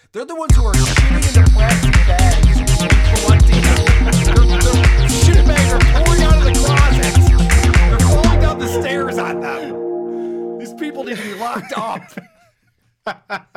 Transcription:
0.50 analog synth bass F1, acid bass F2, ambient pad F4, kick, closed hi-hat, tambourine, cabasa
0.74 analog synth bass F1, acid bass C3, ambient pad A#4, open hi-hat, tambourine, high conga, cabasa
0.86 acid bass F1, ambient pad D#5, snare, closed hi-hat, cabasa
0.98 acid bass C3, kick, snare, clap, closed hi-hat, tambourine, cabasa
1.06 acid bass F3, ambient pad G#5
1.10 high conga
1.22 acid bass F2, open hi-hat, tambourine, cabasa
1.34 analog synth bass F2, acid bass F2, closed hi-hat, cabasa
1.46 kick, closed hi-hat, tambourine, high conga, cabasa
1.59 analog synth bass F1, acid bass C3
1.70 acid bass F1, snare, clap, open hi-hat, tambourine, low conga, cabasa
1.83 analog synth bass D#1, acid bass C3, closed hi-hat, high conga, cabasa
1.94 acid bass F3, finger snap, kick, snare, clap, closed hi-hat, tambourine, cabasa
2.07 acid bass F2
2.18 analog synth bass F1, acid bass F2, finger snap, snare, open hi-hat, tambourine, high conga, cabasa
2.31 snare, closed hi-hat, cabasa
2.43 acid bass C3, kick, closed hi-hat, tambourine, low conga, cabasa
2.55 acid bass F1, analog synth bass F1, high conga
2.67 analog synth bass F1, acid bass C3, open hi-hat, tambourine, cabasa
2.80 acid bass F3, closed hi-hat, cabasa
2.91 acid bass F2, kick, snare, clap, closed hi-hat, tambourine, high conga, cabasa
3.04 acid bass F2, snare
3.15 snare, open hi-hat, tambourine, cabasa
3.28 analog synth bass F2, acid bass C3, closed hi-hat, high conga, cabasa
3.40 acid bass F1, kick, closed hi-hat, tambourine, cabasa
3.52 acid bass C3, snare, tambourine, low conga
3.64 analog synth bass C2, acid bass F3, clap, open hi-hat, high conga, cabasa
3.76 acid bass F2, finger snap, closed hi-hat, tambourine, cabasa
3.88 acid bass F2, kick, snare, clap, closed hi-hat, tambourine, cabasa
4.01 high conga
4.12 acid bass C3, open hi-hat, tambourine, low conga, cabasa
4.25 acid bass F1, analog synth bass F1, closed hi-hat, cabasa
4.36 analog synth bass F1, acid bass C3, kick, closed hi-hat, tambourine, high conga, cabasa
4.49 acid bass F3
4.61 analog synth bass F1, acid bass F2, open hi-hat, tambourine, cabasa
4.73 acid bass F2, snare, closed hi-hat, high conga, cabasa
4.82 ambient pad F5 G5, kick, snare, clap, closed hi-hat, tambourine, cabasa
4.97 acid bass C3
5.09 acid bass F1, open hi-hat, tambourine, high conga, cabasa
5.21 analog synth bass F2, acid bass C3, closed hi-hat, cabasa
5.33 acid bass F3, kick, closed hi-hat, tambourine, cabasa
5.46 analog synth bass F1, acid bass F2, high conga
5.57 acid bass F2, snare, clap, open hi-hat, tambourine, low conga, cabasa
5.70 analog synth bass D#1, closed hi-hat, cabasa
5.82 acid bass C3, finger snap, kick, snare, clap, closed hi-hat, tambourine, high conga, cabasa
5.94 acid bass F1
6.06 analog synth bass F1, acid bass C3, finger snap, snare, open hi-hat, tambourine, cabasa
6.18 acid bass F3, snare, closed hi-hat, high conga, cabasa
6.30 acid bass F2, kick, closed hi-hat, tambourine, low conga, cabasa
6.42 analog synth bass F1, acid bass F2
6.54 analog synth bass F1, open hi-hat, tambourine, high conga, cabasa
6.67 acid bass C3, closed hi-hat, cabasa
6.78 acid bass F1, kick, snare, clap, closed hi-hat, tambourine, cabasa
6.91 acid bass C3, snare, high conga
7.03 acid bass F3, open hi-hat, tambourine, cabasa
7.15 acid bass F2, analog synth bass F2, closed hi-hat, cabasa
7.27 acid bass F2, kick, closed hi-hat, tambourine, high conga, cabasa
7.39 closed hi-hat, low conga
7.51 analog synth bass C2, acid bass D#2, clap, open hi-hat, tambourine, cabasa
7.63 acid bass D#2, finger snap, snare, closed hi-hat, high conga, cabasa
7.75 acid bass F3, kick, snare, clap, closed hi-hat, tambourine, cabasa
7.88 acid bass G#2
7.99 acid bass F2, open hi-hat, tambourine, high conga, low conga, cabasa
8.12 analog synth bass F1, acid bass G#3, closed hi-hat, cabasa
8.24 analog synth bass F1, acid bass F2, ambient pad F4, snare
8.31 ambient pad A#4
8.38 ambient pad D#5
8.46 ambient pad G#5

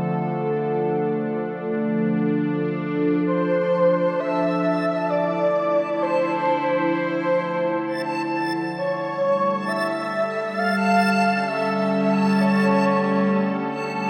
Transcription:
Already playing: synth drone D3 A3, ambient pad F3 D4 A4
3.25 synth drone D3 A3, soft synth lead C5, synth texture A5
4.20 soft synth lead E5
4.70 ambient pad E4
5.10 soft synth lead D5
5.74 ambient pad C5
6.02 soft synth lead C5
6.92 soft synth lead C5
8.78 soft synth lead C#5
9.05 ambient pad G3
9.68 soft synth lead E5
9.89 ambient pad A4
10.59 soft synth lead F5
10.92 ambient pad C#4
11.48 soft synth lead E5
12.41 soft synth lead C#5

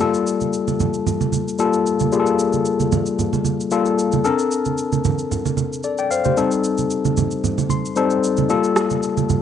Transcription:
0.00 tine electric piano G3 A#3 F4 A4, shaker
0.14 shaker
0.27 shaker
0.41 high conga, shaker
0.53 shaker
0.68 high conga, shaker
0.80 high conga, low conga, shaker
0.94 shaker
1.07 low conga, shaker
1.21 high conga, shaker
1.32 high conga, shaker
1.48 shaker
1.59 tine electric piano G3 A#3 F4 A4, shaker
1.73 shaker
1.87 shaker
2.00 high conga, shaker
2.12 tine electric piano G3 A#3 F4 G#4, shaker
2.19 tine electric piano A4
2.26 shaker
2.39 shaker
2.53 high conga, shaker
2.66 shaker
2.80 high conga, shaker
2.92 high conga, low conga, shaker
3.06 shaker
3.19 low conga, shaker
3.33 high conga, shaker
3.45 high conga, shaker
3.61 shaker
3.71 tine electric piano G3 A#3 F4 A4, shaker
3.86 shaker
3.99 shaker
4.12 high conga, shaker
4.24 tine electric piano C4 D4 A4 A#4, shaker
4.39 shaker
4.52 shaker
4.65 high conga, shaker
4.78 shaker
4.92 high conga, shaker
5.05 high conga, low conga, shaker
5.19 shaker
5.31 low conga, shaker
5.45 high conga, shaker
5.57 high conga, shaker
5.73 shaker
5.83 tine electric piano A4 D5, shaker
5.98 tine electric piano D5 G5, shaker
6.11 tine electric piano C5 F5, shaker
6.25 tine electric piano G4 C5, high conga, shaker
6.37 tine electric piano G3 C4 D#4 A4, shaker
6.51 shaker
6.64 shaker
6.78 high conga, shaker
6.90 shaker
7.05 high conga, shaker
7.17 high conga, low conga, shaker
7.31 shaker
7.44 low conga, shaker
7.58 high conga, shaker
7.69 tine electric piano C6, high conga, shaker
7.85 shaker
7.96 tine electric piano G3 C4 D#4 A4 C5, shaker
8.10 shaker
8.24 shaker
8.37 high conga, shaker
8.49 tine electric piano G3 A#3 F4 A4, shaker
8.64 shaker
8.76 cross-stick, shaker
8.90 high conga, shaker
9.03 shaker
9.17 high conga, shaker
9.29 high conga, low conga, shaker

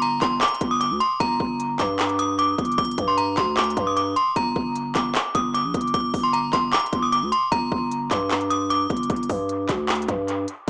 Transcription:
Already playing: 808-style bass G1
0.02 synth bell A#5, closed hi-hat
0.22 808-style bass G1, synth bell C6, kick, clap, closed hi-hat
0.41 synth bell D6, clap, closed hi-hat
0.48 closed hi-hat
0.54 closed hi-hat
0.61 808-style bass G1, kick, closed hi-hat
0.71 synth bell D#6
0.81 synth bell D6, closed hi-hat
0.90 808-style bass D2
1.00 synth bell C6, closed hi-hat
1.20 808-style bass G1, synth bell A#5, kick, closed hi-hat
1.40 808-style bass G1, kick
1.60 closed hi-hat
1.79 808-style bass G2, synth bell D6, kick, clap, closed hi-hat
1.99 clap, closed hi-hat
2.09 closed hi-hat
2.19 synth bell D#6, closed hi-hat
2.39 synth bell D6, closed hi-hat
2.58 808-style bass G1, kick, closed hi-hat
2.65 closed hi-hat
2.72 closed hi-hat
2.78 808-style bass G1, synth bell D6, kick, closed hi-hat
2.85 closed hi-hat
2.91 closed hi-hat
2.98 808-style bass G2, kick, closed hi-hat
3.08 synth bell C6
3.18 synth bell A#5, closed hi-hat
3.37 808-style bass D2, synth bell C6, kick, clap, closed hi-hat
3.57 synth bell D6, clap, closed hi-hat
3.64 closed hi-hat
3.70 closed hi-hat
3.77 808-style bass G2, kick, closed hi-hat
3.87 synth bell D#6
3.97 synth bell D6, closed hi-hat
4.16 synth bell C6, closed hi-hat
4.36 808-style bass G1, synth bell A#5, kick, closed hi-hat
4.56 808-style bass G1, kick
4.76 closed hi-hat
4.95 808-style bass G1, synth bell D6, kick, clap, closed hi-hat
5.15 clap, closed hi-hat
5.35 808-style bass G1, synth bell D#6, kick, closed hi-hat
5.54 synth bell D6, closed hi-hat
5.64 808-style bass A#1
5.74 808-style bass G1, kick, closed hi-hat
5.81 closed hi-hat
5.87 closed hi-hat
5.94 808-style bass G1, synth bell D6, kick, closed hi-hat
6.14 808-style bass G1, kick, open hi-hat
6.23 synth bell C6
6.33 synth bell A#5, closed hi-hat
6.53 808-style bass G1, synth bell C6, kick, clap, closed hi-hat
6.73 synth bell D6, clap, closed hi-hat
6.79 closed hi-hat
6.86 closed hi-hat
6.93 808-style bass G1, kick, closed hi-hat
7.03 synth bell D#6
7.12 synth bell D6, closed hi-hat
7.22 808-style bass D2
7.32 synth bell C6, closed hi-hat
7.52 808-style bass G1, synth bell A#5, kick, closed hi-hat
7.72 808-style bass G1, kick
7.91 closed hi-hat
8.11 808-style bass G2, synth bell D6, kick, clap, closed hi-hat
8.31 clap, closed hi-hat
8.41 closed hi-hat
8.50 synth bell D#6, closed hi-hat
8.70 synth bell D6, closed hi-hat
8.90 808-style bass G1, kick, closed hi-hat
8.97 closed hi-hat
9.03 closed hi-hat
9.10 808-style bass G1, kick, closed hi-hat
9.16 closed hi-hat
9.23 closed hi-hat
9.29 808-style bass G2, kick, open hi-hat
9.49 closed hi-hat
9.69 808-style bass D2, kick, clap, closed hi-hat
9.89 clap, closed hi-hat
9.95 closed hi-hat
10.02 closed hi-hat
10.08 808-style bass G2, kick, closed hi-hat
10.28 closed hi-hat
10.48 closed hi-hat

